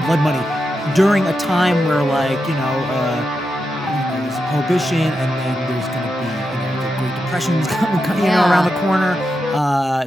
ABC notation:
X:1
M:4/4
L:1/8
Q:1/4=125
K:Dmix
V:1 name="Soft synth lead"
a e f e d3 B | c2 z6 | g e f2 e4- | e6 z2 |
a e f e d2 c B |]
V:2 name="Distorted electric guitar"
[D,A,D] [A,D] [D,A,D] [A,D] [D,A,D] [A,D] [D,A,D] [A,D] | [D,A,D] [A,D] [D,A,D] [A,D] [D,A,D] [A,D] [D,A,D] [A,D] | [C,G,C] [G,C] [C,G,C] [G,C] [C,G,C] [G,C] [C,G,C] [G,C] | [C,G,C] [G,C] [C,G,C] [G,C] [C,G,C] [G,C] [C,G,C] [G,C] |
[D,A,D] [A,D] [D,A,D] [A,D] [D,A,D] [A,D] [D,A,D] [A,D] |]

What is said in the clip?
blood money during a time where, like, you know, uh, you know, there's a prohibition, and then there's going to be, you know, the Great Depression's coming, you know, around the corner, uh,